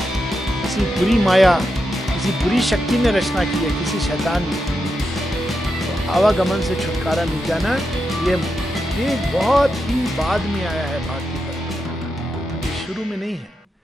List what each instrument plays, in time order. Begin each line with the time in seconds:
Already playing: distorted electric guitar C3 G3 C4 E4, lead electric guitar E5
0.00 picked electric bass C2, lead electric guitar E4
0.15 picked electric bass C2, kick, crash
0.30 picked electric bass C2, lead electric guitar E4 E5, snare
0.47 picked electric bass C2, kick, crash
0.63 picked electric bass C2, distorted electric guitar C3 G3 C4, lead electric guitar C4 C5, snare
0.79 picked electric bass C2, distorted electric guitar C3 G3 C4, lead electric guitar B3 B4, kick, crash
0.94 picked electric bass G1, lead electric guitar B3 B4, snare
1.11 picked electric bass C2, distorted electric guitar C3 G3 C4, kick, crash
1.15 distorted electric guitar E4
1.28 snare
1.43 picked electric bass C2, kick, crash
1.60 picked electric bass C2, snare
1.75 picked electric bass C2, kick, crash
1.91 distorted electric guitar C3 G3 C4, snare
2.07 picked electric bass C2, distorted electric guitar C3 G3 C4, lead electric guitar E4 E5, kick, crash
2.24 snare
2.40 picked electric bass D2, distorted electric guitar D3 F#3 A3 D4, lead electric guitar F#4 F#5, kick, crash
2.44 distorted electric guitar D4
2.57 picked electric bass D2, lead electric guitar D4 D5, snare
2.72 picked electric bass D2, kick, crash
2.89 picked electric bass D2, lead electric guitar D4 D5, snare
3.04 picked electric bass D2, kick, crash
3.20 picked electric bass D2, distorted electric guitar D3 A3 D4, snare
3.36 picked electric bass D2, distorted electric guitar D3 A3 D4, kick, crash
3.53 picked electric bass A1, snare
3.68 picked electric bass D2, distorted electric guitar D3 F#3 A3 D4, kick, crash
3.87 snare
4.02 picked electric bass D2, kick, crash
4.19 picked electric bass D2, snare
4.35 picked electric bass D2, kick, crash
4.50 distorted electric guitar D3 A3 D4, snare
4.67 picked electric bass F#2, distorted electric guitar D3 A3 D4, kick, crash
4.84 snare
4.99 picked electric bass E1, distorted electric guitar E2 B2 E3 B3 E4 G4, kick, crash
5.16 picked electric bass E1, lead electric guitar D5, snare
5.31 picked electric bass E1, distorted electric guitar E2 B2 E3 B3 E4 G4, lead electric guitar B4, kick, open hi-hat
5.48 picked electric bass E1, distorted electric guitar E2 B2 E3 B3 E4 G4, lead electric guitar D5, snare
5.64 picked electric bass E1, distorted electric guitar E2 B2 E3 B3 E4 G4, lead electric guitar E5, kick, open hi-hat
5.81 picked electric bass E1, lead electric guitar D5, snare
5.96 picked electric bass E1, distorted electric guitar E2 B2 E3 B3 E4 G4, lead electric guitar D5, kick, open hi-hat
6.13 picked electric bass E1, distorted electric guitar E2 B2 E3 B3 E4 G4, lead electric guitar B4, snare
6.28 picked electric bass E1, distorted electric guitar E2 B2 E3 B3 E4 G4, kick, open hi-hat
6.46 picked electric bass E1, snare
6.61 picked electric bass E1, distorted electric guitar E2 B2 E3 B3 E4 G4, kick, open hi-hat
6.78 picked electric bass E1, distorted electric guitar E2 B2 E3 B3 E4 G4, snare
6.93 picked electric bass E1, distorted electric guitar E2 B2 E3 B3 E4 G4, kick, open hi-hat
7.11 picked electric bass E1, snare
7.26 picked electric bass D2, distorted electric guitar D3 A3 D4 A4, kick, open hi-hat
7.42 picked electric bass G1, distorted electric guitar G2 D3 G3 D4 G4 D5, snare
7.59 picked electric bass E1, distorted electric guitar E2 B2 E3 B3 E4 G4, kick, open hi-hat
7.76 picked electric bass E1, lead electric guitar D5, snare
7.91 picked electric bass E1, distorted electric guitar E2 B2 E3 B3 E4 G4, lead electric guitar B4, kick, open hi-hat
8.08 picked electric bass E1, distorted electric guitar E2 B2 E3 B3 E4 G4, lead electric guitar D5, snare
8.24 picked electric bass E1, distorted electric guitar E2 B2 E3 B3 E4 G4, lead electric guitar E5, kick, open hi-hat
8.42 picked electric bass E1, lead electric guitar D5, snare
8.57 picked electric bass E1, distorted electric guitar E2 B2 E3 B3 E4 G4, lead electric guitar D5, kick, open hi-hat
8.74 picked electric bass E1, distorted electric guitar E2 B2 E3 B3 E4 G4, lead electric guitar E5, snare
8.91 picked electric bass E1, distorted electric guitar E2 B2 E3 B3 E4 G4, kick, open hi-hat
9.08 picked electric bass E1, snare
9.23 picked electric bass E1, distorted electric guitar E2 B2 E3 B3 E4 G4, kick, open hi-hat
9.39 picked electric bass E1, distorted electric guitar E2 B2 E3 B3 E4 G4, snare
9.56 picked electric bass E1, distorted electric guitar E2 B2 E3 B3 E4 G4, kick, open hi-hat
9.73 picked electric bass E1, snare
9.88 picked electric bass C2, distorted electric guitar C3 G3 C4 G4, kick, open hi-hat
10.04 picked electric bass C2, distorted electric guitar C3 G3 C4 G4, snare
10.20 picked electric bass E1, distorted electric guitar E2 B2 E3 B3 E4, kick, crash
10.24 distorted electric guitar E3 G#4
10.37 kick, crash
10.54 crash
10.70 kick, crash
10.87 crash
11.03 kick, crash
11.20 crash
11.36 kick, crash
11.52 crash
11.70 snare
11.85 high tom
12.01 high tom
12.18 mid tom
12.34 mid tom
12.50 floor tom
12.62 picked electric bass E1, distorted electric guitar E2 B2 E3 B3 E4, kick, snare, crash
12.66 distorted electric guitar E3 G#4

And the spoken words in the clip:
किसी बुरी माया किसी बुरी शक्ति ने रचना की है किसी शैतान ने। तो आवागमन से छुटकारा मिल जाना यह मुक्ति। ये बहुत ही बाद में आया है भारतीय परंपरा में। ये शुरू में नहीं है।